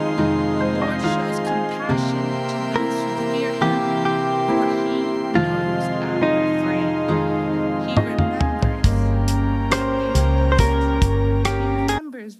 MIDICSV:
0, 0, Header, 1, 7, 480
1, 0, Start_track
1, 0, Key_signature, -4, "minor"
1, 0, Tempo, 858369
1, 1059, Time_signature, 4, 2, 24, 8
1, 2022, Tempo, 870827
1, 6639, End_track
2, 0, Start_track
2, 0, Title_t, "Analog synth pad"
2, 0, Program_c, 0, 89
2, 0, Note_on_c, 0, 68, 79
2, 0, Note_on_c, 0, 75, 66
2, 0, Note_on_c, 0, 77, 72
2, 0, Note_on_c, 0, 84, 82
2, 1039, Note_off_c, 0, 68, 0
2, 1039, Note_off_c, 0, 75, 0
2, 1039, Note_off_c, 0, 84, 0
2, 1040, Note_off_c, 0, 77, 0
2, 1052, Note_on_c, 0, 76, 65
2, 1053, Note_on_c, 0, 70, 69
2, 1056, Note_on_c, 0, 79, 65
2, 1056, Note_on_c, 0, 84, 79
2, 2955, Note_off_c, 0, 76, 0
2, 2956, Note_off_c, 0, 70, 0
2, 2957, Note_off_c, 0, 79, 0
2, 2978, Note_on_c, 0, 75, 62
2, 2979, Note_on_c, 0, 68, 69
2, 2979, Note_on_c, 0, 77, 69
2, 4880, Note_off_c, 0, 84, 0
2, 4884, Note_off_c, 0, 68, 0
2, 4884, Note_off_c, 0, 75, 0
2, 4884, Note_off_c, 0, 77, 0
2, 4903, Note_on_c, 0, 82, 75
2, 4904, Note_on_c, 0, 70, 70
2, 4905, Note_on_c, 0, 61, 65
2, 4905, Note_on_c, 0, 79, 65
2, 6639, Note_off_c, 0, 61, 0
2, 6639, Note_off_c, 0, 70, 0
2, 6639, Note_off_c, 0, 79, 0
2, 6639, Note_off_c, 0, 82, 0
2, 6639, End_track
3, 0, Start_track
3, 0, Title_t, "Clean electric guitar"
3, 0, Program_c, 1, 27
3, 0, Note_on_c, 1, 63, 61
3, 556, Note_off_c, 1, 63, 0
3, 1541, Note_on_c, 1, 70, 81
3, 2000, Note_off_c, 1, 70, 0
3, 2023, Note_on_c, 1, 67, 82
3, 2256, Note_off_c, 1, 67, 0
3, 2263, Note_on_c, 1, 67, 77
3, 2980, Note_on_c, 1, 65, 69
3, 3000, Note_off_c, 1, 67, 0
3, 3459, Note_off_c, 1, 65, 0
3, 3461, Note_on_c, 1, 63, 57
3, 4400, Note_off_c, 1, 63, 0
3, 5391, Note_on_c, 1, 72, 74
3, 5820, Note_off_c, 1, 72, 0
3, 5827, Note_on_c, 1, 72, 59
3, 5866, Note_off_c, 1, 72, 0
3, 5872, Note_on_c, 1, 70, 81
3, 6340, Note_off_c, 1, 70, 0
3, 6342, Note_on_c, 1, 67, 68
3, 6581, Note_off_c, 1, 67, 0
3, 6583, Note_on_c, 1, 68, 73
3, 6639, Note_off_c, 1, 68, 0
3, 6639, End_track
4, 0, Start_track
4, 0, Title_t, "Grand piano"
4, 0, Program_c, 2, 0
4, 0, Control_c, 2, 64, 127
4, 0, Note_on_c, 2, 53, 56
4, 0, Note_on_c, 2, 63, 42
4, 0, Note_on_c, 2, 65, 40
4, 0, Note_on_c, 2, 68, 45
4, 85, Note_off_c, 2, 63, 0
4, 86, Note_off_c, 2, 65, 0
4, 87, Note_off_c, 2, 68, 0
4, 97, Note_on_c, 2, 63, 41
4, 99, Note_on_c, 2, 65, 39
4, 102, Note_on_c, 2, 68, 45
4, 338, Note_on_c, 2, 72, 53
4, 450, Note_off_c, 2, 72, 0
4, 456, Note_on_c, 2, 75, 55
4, 563, Note_off_c, 2, 63, 0
4, 564, Note_off_c, 2, 65, 0
4, 566, Note_off_c, 2, 68, 0
4, 569, Note_off_c, 2, 75, 0
4, 577, Note_on_c, 2, 63, 44
4, 579, Note_on_c, 2, 65, 42
4, 579, Note_on_c, 2, 77, 63
4, 581, Note_on_c, 2, 68, 45
4, 802, Note_off_c, 2, 77, 0
4, 819, Note_on_c, 2, 80, 51
4, 1038, Note_off_c, 2, 53, 0
4, 1042, Note_off_c, 2, 80, 0
4, 1044, Note_off_c, 2, 63, 0
4, 1045, Note_off_c, 2, 65, 0
4, 1046, Note_off_c, 2, 68, 0
4, 1056, Note_on_c, 2, 48, 55
4, 1065, Control_c, 2, 64, 0
4, 1177, Control_c, 2, 64, 127
4, 1537, Note_on_c, 2, 58, 42
4, 1540, Note_on_c, 2, 60, 40
4, 1541, Note_on_c, 2, 64, 47
4, 2006, Note_off_c, 2, 58, 0
4, 2007, Note_off_c, 2, 60, 0
4, 2008, Note_off_c, 2, 64, 0
4, 2018, Note_on_c, 2, 58, 46
4, 2020, Note_on_c, 2, 60, 41
4, 2023, Note_on_c, 2, 64, 44
4, 2484, Note_off_c, 2, 58, 0
4, 2485, Note_off_c, 2, 60, 0
4, 2487, Note_off_c, 2, 64, 0
4, 2498, Note_on_c, 2, 58, 42
4, 2499, Note_on_c, 2, 60, 40
4, 2503, Note_on_c, 2, 64, 52
4, 2954, Note_off_c, 2, 48, 0
4, 2963, Note_off_c, 2, 58, 0
4, 2963, Note_off_c, 2, 60, 0
4, 2965, Note_off_c, 2, 64, 0
4, 2980, Note_on_c, 2, 53, 54
4, 2986, Control_c, 2, 64, 0
4, 3077, Control_c, 2, 64, 127
4, 3456, Note_on_c, 2, 63, 42
4, 3457, Note_on_c, 2, 65, 37
4, 3459, Note_on_c, 2, 68, 42
4, 3921, Note_off_c, 2, 63, 0
4, 3922, Note_off_c, 2, 65, 0
4, 3923, Note_off_c, 2, 68, 0
4, 3933, Note_on_c, 2, 63, 44
4, 3937, Note_on_c, 2, 65, 37
4, 3938, Note_on_c, 2, 68, 43
4, 4404, Note_off_c, 2, 63, 0
4, 4406, Note_off_c, 2, 65, 0
4, 4406, Note_off_c, 2, 68, 0
4, 4419, Note_on_c, 2, 63, 41
4, 4421, Note_on_c, 2, 65, 38
4, 4422, Note_on_c, 2, 75, 58
4, 4424, Note_on_c, 2, 68, 48
4, 4534, Note_off_c, 2, 75, 0
4, 4542, Note_on_c, 2, 77, 52
4, 4654, Note_off_c, 2, 77, 0
4, 4661, Note_on_c, 2, 80, 46
4, 4882, Note_off_c, 2, 53, 0
4, 4885, Note_off_c, 2, 80, 0
4, 4888, Note_off_c, 2, 63, 0
4, 4889, Note_off_c, 2, 65, 0
4, 4891, Note_off_c, 2, 68, 0
4, 4902, Note_on_c, 2, 58, 55
4, 4911, Control_c, 2, 64, 0
4, 4999, Control_c, 2, 64, 127
4, 5378, Note_on_c, 2, 61, 39
4, 5381, Note_on_c, 2, 67, 40
4, 5381, Note_on_c, 2, 70, 46
4, 5848, Note_off_c, 2, 61, 0
4, 5849, Note_off_c, 2, 70, 0
4, 5850, Note_off_c, 2, 67, 0
4, 5866, Note_on_c, 2, 61, 42
4, 5868, Note_on_c, 2, 67, 37
4, 5868, Note_on_c, 2, 70, 44
4, 6329, Note_off_c, 2, 61, 0
4, 6330, Note_off_c, 2, 67, 0
4, 6331, Note_off_c, 2, 70, 0
4, 6341, Note_on_c, 2, 61, 44
4, 6343, Note_on_c, 2, 79, 38
4, 6344, Note_on_c, 2, 70, 45
4, 6639, Note_off_c, 2, 58, 0
4, 6639, Note_off_c, 2, 61, 0
4, 6639, Note_off_c, 2, 70, 0
4, 6639, Note_off_c, 2, 79, 0
4, 6639, End_track
5, 0, Start_track
5, 0, Title_t, "Steel-string acoustic guitar"
5, 0, Program_c, 3, 25
5, 0, Note_on_c, 3, 51, 36
5, 0, Note_on_c, 3, 56, 38
5, 0, Note_on_c, 3, 60, 39
5, 0, Note_on_c, 3, 65, 36
5, 93, Note_off_c, 3, 51, 0
5, 95, Note_off_c, 3, 56, 0
5, 96, Note_off_c, 3, 60, 0
5, 97, Note_on_c, 3, 41, 66
5, 98, Note_on_c, 3, 48, 70
5, 99, Note_off_c, 3, 65, 0
5, 100, Note_on_c, 3, 51, 68
5, 102, Note_on_c, 3, 56, 70
5, 103, Note_on_c, 3, 60, 66
5, 105, Note_on_c, 3, 65, 65
5, 569, Note_off_c, 3, 51, 0
5, 573, Note_off_c, 3, 56, 0
5, 576, Note_on_c, 3, 51, 44
5, 577, Note_off_c, 3, 41, 0
5, 578, Note_off_c, 3, 48, 0
5, 580, Note_off_c, 3, 65, 0
5, 580, Note_on_c, 3, 56, 50
5, 581, Note_off_c, 3, 60, 0
5, 584, Note_on_c, 3, 60, 45
5, 587, Note_on_c, 3, 65, 55
5, 1056, Note_off_c, 3, 51, 0
5, 1056, Note_on_c, 3, 48, 73
5, 1058, Note_off_c, 3, 56, 0
5, 1058, Note_on_c, 3, 52, 68
5, 1060, Note_off_c, 3, 60, 0
5, 1060, Note_off_c, 3, 65, 0
5, 1060, Note_on_c, 3, 58, 80
5, 1062, Note_on_c, 3, 60, 72
5, 1062, Note_on_c, 3, 67, 75
5, 1769, Note_off_c, 3, 67, 0
5, 1775, Note_on_c, 3, 67, 41
5, 1778, Note_off_c, 3, 48, 0
5, 1778, Note_off_c, 3, 60, 0
5, 1779, Note_off_c, 3, 52, 0
5, 1779, Note_off_c, 3, 58, 0
5, 1780, Note_on_c, 3, 60, 37
5, 1785, Note_on_c, 3, 58, 33
5, 2014, Note_off_c, 3, 58, 0
5, 2016, Note_off_c, 3, 60, 0
5, 2016, Note_on_c, 3, 48, 66
5, 2017, Note_off_c, 3, 67, 0
5, 2018, Note_on_c, 3, 52, 70
5, 2021, Note_on_c, 3, 58, 68
5, 2023, Note_on_c, 3, 60, 71
5, 2023, Note_on_c, 3, 67, 69
5, 2488, Note_off_c, 3, 52, 0
5, 2492, Note_off_c, 3, 58, 0
5, 2494, Note_on_c, 3, 52, 38
5, 2497, Note_off_c, 3, 48, 0
5, 2498, Note_off_c, 3, 67, 0
5, 2498, Note_on_c, 3, 58, 45
5, 2501, Note_off_c, 3, 60, 0
5, 2503, Note_on_c, 3, 60, 44
5, 2505, Note_on_c, 3, 67, 49
5, 2971, Note_on_c, 3, 41, 57
5, 2975, Note_off_c, 3, 52, 0
5, 2975, Note_on_c, 3, 48, 62
5, 2977, Note_off_c, 3, 58, 0
5, 2979, Note_on_c, 3, 51, 62
5, 2980, Note_off_c, 3, 67, 0
5, 2981, Note_on_c, 3, 56, 63
5, 2982, Note_off_c, 3, 60, 0
5, 2984, Note_on_c, 3, 60, 60
5, 2987, Note_on_c, 3, 65, 68
5, 3925, Note_off_c, 3, 41, 0
5, 3927, Note_off_c, 3, 48, 0
5, 3928, Note_off_c, 3, 51, 0
5, 3930, Note_off_c, 3, 56, 0
5, 3931, Note_off_c, 3, 60, 0
5, 3931, Note_on_c, 3, 41, 60
5, 3933, Note_off_c, 3, 65, 0
5, 3934, Note_on_c, 3, 48, 64
5, 3935, Note_on_c, 3, 51, 67
5, 3937, Note_on_c, 3, 56, 62
5, 3937, Note_on_c, 3, 60, 65
5, 3940, Note_on_c, 3, 65, 71
5, 4410, Note_off_c, 3, 51, 0
5, 4414, Note_off_c, 3, 56, 0
5, 4416, Note_on_c, 3, 51, 45
5, 4418, Note_off_c, 3, 41, 0
5, 4418, Note_off_c, 3, 60, 0
5, 4419, Note_off_c, 3, 48, 0
5, 4420, Note_on_c, 3, 56, 38
5, 4422, Note_off_c, 3, 65, 0
5, 4425, Note_on_c, 3, 60, 50
5, 4427, Note_on_c, 3, 65, 47
5, 4896, Note_off_c, 3, 51, 0
5, 4898, Note_on_c, 3, 55, 60
5, 4900, Note_off_c, 3, 56, 0
5, 4902, Note_off_c, 3, 60, 0
5, 4902, Note_on_c, 3, 58, 67
5, 4904, Note_off_c, 3, 65, 0
5, 4904, Note_on_c, 3, 61, 60
5, 4906, Note_on_c, 3, 67, 63
5, 5614, Note_off_c, 3, 67, 0
5, 5619, Note_off_c, 3, 61, 0
5, 5620, Note_on_c, 3, 67, 36
5, 5623, Note_off_c, 3, 55, 0
5, 5625, Note_off_c, 3, 58, 0
5, 5626, Note_on_c, 3, 61, 33
5, 5631, Note_on_c, 3, 58, 37
5, 5859, Note_off_c, 3, 58, 0
5, 5863, Note_off_c, 3, 67, 0
5, 5865, Note_off_c, 3, 61, 0
5, 5866, Note_on_c, 3, 58, 64
5, 5871, Note_on_c, 3, 61, 67
5, 6639, Note_off_c, 3, 58, 0
5, 6639, Note_off_c, 3, 61, 0
5, 6639, End_track
6, 0, Start_track
6, 0, Title_t, "Fingered electric bass"
6, 0, Program_c, 4, 33
6, 4903, Note_on_c, 4, 31, 76
6, 5603, Note_off_c, 4, 31, 0
6, 5624, Note_on_c, 4, 37, 72
6, 6082, Note_off_c, 4, 37, 0
6, 6103, Note_on_c, 4, 31, 83
6, 6639, Note_off_c, 4, 31, 0
6, 6639, End_track
7, 0, Start_track
7, 0, Title_t, "Drums"
7, 4420, Note_on_c, 9, 48, 45
7, 4475, Note_off_c, 9, 48, 0
7, 4541, Note_on_c, 9, 47, 48
7, 4596, Note_off_c, 9, 47, 0
7, 4662, Note_on_c, 9, 45, 62
7, 4717, Note_off_c, 9, 45, 0
7, 4783, Note_on_c, 9, 43, 70
7, 4838, Note_off_c, 9, 43, 0
7, 4902, Note_on_c, 9, 36, 80
7, 4904, Note_on_c, 9, 42, 72
7, 4957, Note_off_c, 9, 36, 0
7, 4959, Note_off_c, 9, 42, 0
7, 5144, Note_on_c, 9, 42, 61
7, 5199, Note_off_c, 9, 42, 0
7, 5384, Note_on_c, 9, 42, 72
7, 5386, Note_on_c, 9, 37, 82
7, 5439, Note_off_c, 9, 42, 0
7, 5441, Note_off_c, 9, 37, 0
7, 5625, Note_on_c, 9, 42, 60
7, 5680, Note_off_c, 9, 42, 0
7, 5864, Note_on_c, 9, 42, 66
7, 5866, Note_on_c, 9, 36, 68
7, 5919, Note_off_c, 9, 42, 0
7, 5921, Note_off_c, 9, 36, 0
7, 6102, Note_on_c, 9, 36, 78
7, 6104, Note_on_c, 9, 42, 64
7, 6157, Note_off_c, 9, 36, 0
7, 6159, Note_off_c, 9, 42, 0
7, 6340, Note_on_c, 9, 42, 67
7, 6343, Note_on_c, 9, 37, 93
7, 6395, Note_off_c, 9, 42, 0
7, 6398, Note_off_c, 9, 37, 0
7, 6579, Note_on_c, 9, 42, 55
7, 6635, Note_off_c, 9, 42, 0
7, 6639, End_track
0, 0, End_of_file